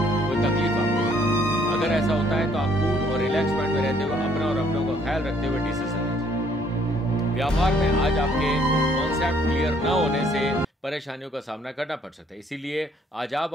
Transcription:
Already playing: G#1 G#2 D#3 G#3 C4 D#4 F4 C5 G#5 C6
0.31 G#1 G#2 D3 F3 A#3 D4 F4 A#4 F5 A#5
0.71 F3 A#3 D4 F4
1.10 G#1 G#2 D#5 C6 D#6
1.47 F3 A#3 D4 F4
1.82 G#1 G#2 F4 D5 F5
2.19 F3 A#3 D4 F4 G5
2.29 F5
2.38 D#5
2.46 F5
2.54 G1 G2 D#3 G4 D#5 G5
2.91 G3 A#3 D#4 A#4
3.29 G1 G2 A#4 G5 A#5
3.68 G3 A#3 D#4 A#4
4.08 G#1 G#2 E3 B3 E4 F#4 G#4 D#5 F#5
4.51 E3 B3 E4 G#4
4.94 A#1 A#2 F3 D4 F4 D5 F5
5.38 F3 A#3 D4 F4
5.79 A#1 A#2
6.21 F3 A#3 D4 F4
6.63 A#1 A#2
7.06 F3 A#3 D4 F4
7.48 D#2 D#3 G3 A#3 D#4 G4 G5 A#5, concert bass drum, crash
7.91 D#3 A#3 D#4 G4
8.32 D#2 D#3 A#3 C4 D#4 G4 C5 C6
8.73 D#3 A#3 D#4 G4
9.07 D#2 D#3 A#3 D#4 G4 A#4 A#5
9.43 D#3 A#3 D#4 G4
9.81 D#2 G#3 C4 F4 G#4 F5 G#5
10.18 G#3 C4 F4 G#4
10.54 D#2 F3 G#3 C4 F4 G#4 F5

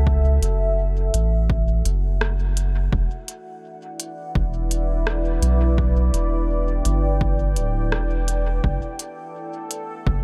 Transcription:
Already playing: C#2 A4 E5 F#5
0.07 kick
0.42 F#1, closed hi-hat
1.14 A1, closed hi-hat
1.50 kick
1.85 F#1, closed hi-hat
2.21 cross-stick
2.57 closed hi-hat
2.92 E1 E4, kick
3.16 D5
3.28 closed hi-hat
3.51 B4
4.00 closed hi-hat
4.35 E1, kick
4.71 closed hi-hat
5.07 cross-stick
5.42 B1, closed hi-hat
5.50 G5
5.78 kick
6.13 E1, closed hi-hat
6.85 G1, closed hi-hat
7.21 kick
7.56 D1, closed hi-hat
7.92 E1, cross-stick
8.28 closed hi-hat
8.64 F#1 A4, kick
8.99 closed hi-hat
9.57 E5
9.71 closed hi-hat
10.07 F#1, kick

